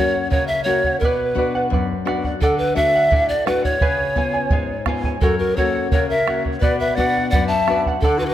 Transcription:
Already playing: nylon-string guitar F#2 A#3 C#4 F#4, charango A#4 C#5 F#5, pan flute C#5
0.14 charango C#5 F#5
0.30 nylon-string guitar C#3, charango A#4 C#5 F#5, pan flute C#5, bombo low
0.47 pan flute E5
0.64 nylon-string guitar A#3 C#4 F#4, charango A#4, pan flute C#5
0.68 charango C#5 F#5
0.84 charango F#5, bombo low
0.88 charango C#5
1.00 nylon-string guitar B2, pan flute B4, bombo low
1.04 charango B4 D5 F#5
1.35 nylon-string guitar B3 D4 F#4, charango B4 D5, bombo low
1.39 charango F#5
1.55 charango D5 F#5
1.70 nylon-string guitar F#2, charango B4 D5 F#5, bombo low
2.05 nylon-string guitar B3 D4 F#4, charango B4 D5 F#5, bombo rim
2.24 charango D5 F#5, bombo low
2.40 nylon-string guitar D3, pan flute A4, charango A4 D5 F#5, bombo low
2.58 pan flute B4
2.75 nylon-string guitar A3 D4 F#4, charango A4 D5 F#5, pan flute E5, bombo low
2.95 charango D5 F#5
3.10 nylon-string guitar A2, charango A4 D5 F#5, bombo low
3.29 pan flute D5
3.46 nylon-string guitar A3 D4 F#4, charango A4 D5 F#5, pan flute B4, bombo rim
3.62 pan flute C#5, charango D5 F#5, bombo low
3.81 nylon-string guitar C#3, charango G#4 B4 C#5 F5 G#5, bombo low
4.16 nylon-string guitar B3 C#4 F4, charango G#4 C#5 F5 G#5, bombo low
4.33 charango G#4 C#5 G#5
4.50 nylon-string guitar G#2, charango G#4 C#5 F5 G#5, bombo low
4.86 nylon-string guitar B3 C#4 F4, charango G#4 C#5 F5 G#5, bombo rim, bombo low
5.04 charango G#4 C#5 G#5, bombo low
5.21 nylon-string guitar F#2, quena F#4, pan flute A4, charango A#4 C#5 F#5, bombo low
5.39 quena F#4, pan flute A#4
5.56 nylon-string guitar A#3 C#4 F#4, quena A4, charango A#4 C#5 F#5, pan flute C#5, bombo low
5.75 charango C#5 F#5
5.90 nylon-string guitar C#3, quena A#4, charango A#4, pan flute C#5, bombo low
5.94 charango C#5 F#5
6.09 quena A#4, pan flute E5
6.27 nylon-string guitar A#3 C#4 F#4, charango A#4 C#5 F#5, bombo rim
6.45 charango C#5 F#5, bombo low
6.60 nylon-string guitar B2, quena B4, charango B4 D5, pan flute D5, bombo low
6.64 charango F#5
6.79 quena B4, pan flute E5
6.95 nylon-string guitar B3 D4 F#4, charango B4 D5, quena D5, pan flute F#5, bombo low
7.00 charango F#5
7.17 charango D5 F#5
7.30 nylon-string guitar F#2, quena D5, pan flute F#5, bombo low
7.34 charango B4 D5 F#5
7.47 quena E5, pan flute A5
7.67 nylon-string guitar B3 D4 F#4, charango B4 D5 F#5, bombo rim
7.86 charango D5 F#5, bombo low
8.01 nylon-string guitar D3, quena D4, pan flute A4, charango A4 D5 F#5, bombo low
8.18 quena F#4, pan flute B4
8.23 quena E4 F#4, pan flute A4
8.28 pan flute B4

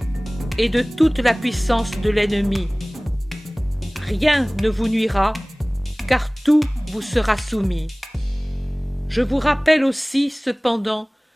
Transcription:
Already playing: analog synth pad E4
0.01 marimba F#3, analog synth pad A3 F#4, kick, high conga, cabasa
0.15 marimba F#3, low bongo, low conga, cabasa
0.26 analog synth bass F#1, marimba C#3, open hi-hat, high bongo
0.40 marimba F#3, low bongo, low conga, cabasa
0.52 marimba B3, finger snap, kick, cabasa
0.66 analog synth bass F#1, cabasa
0.77 marimba E3, open hi-hat, low bongo, high conga
0.91 cabasa
1.02 analog synth bass E1, marimba F#3, kick, low bongo, high conga, low conga, cabasa
1.17 cabasa
1.28 finger snap, mid tom, open hi-hat, high bongo, high conga
1.42 marimba C#4, low bongo, cabasa
1.53 analog synth bass F#1, marimba F#3, kick, high conga, cabasa
1.67 marimba F#3, low bongo, cabasa
1.79 marimba C#3, open hi-hat
1.93 analog synth bass F#1, marimba F#3, finger snap, mid tom, high bongo, cabasa
2.04 analog synth pad D#4, kick, low bongo, high conga, cabasa
2.18 low conga, cabasa
2.30 analog synth bass F#1, open hi-hat, high bongo, low bongo
2.44 low conga, cabasa
2.55 finger snap, kick, cabasa
2.69 analog synth bass F#1, low bongo, cabasa
2.81 open hi-hat, high conga
2.94 mid tom, low bongo, low conga, cabasa
3.06 analog synth bass E1, kick, cabasa
3.20 cabasa
3.31 finger snap, open hi-hat, low bongo, high conga
3.45 high conga, cabasa
3.57 analog synth bass F#1, kick, low bongo, cabasa
3.71 cabasa
3.81 open hi-hat, high bongo, high conga
3.95 analog synth bass F#1, finger snap, high bongo, low bongo, cabasa
4.07 kick, high conga, cabasa
4.21 low conga, cabasa
4.33 analog synth bass F#1, open hi-hat
4.47 low conga, cabasa
4.59 finger snap, kick, cabasa
4.72 analog synth bass F#1, cabasa
4.84 open hi-hat, high conga
4.99 cabasa
5.09 analog synth bass E1, kick, high conga, low conga, cabasa
5.24 cabasa
5.35 finger snap, mid tom, open hi-hat, high conga
5.49 cabasa
5.60 analog synth bass F#1, kick, high conga, cabasa
5.75 cabasa
5.86 open hi-hat
5.99 analog synth bass F#1, finger snap, mid tom, cabasa
6.11 kick, cabasa
6.25 cabasa
6.36 open hi-hat
6.51 cabasa
6.62 finger snap, kick, cabasa
6.76 mid tom, cabasa
6.87 open hi-hat
7.01 mid tom, cabasa
7.13 kick, cabasa
7.27 cabasa
7.38 finger snap, kick, open hi-hat
7.53 cabasa
7.64 kick, cabasa
7.78 cabasa
7.89 open hi-hat
8.03 finger snap, cabasa
8.14 analog synth bass F#1, kick, crash

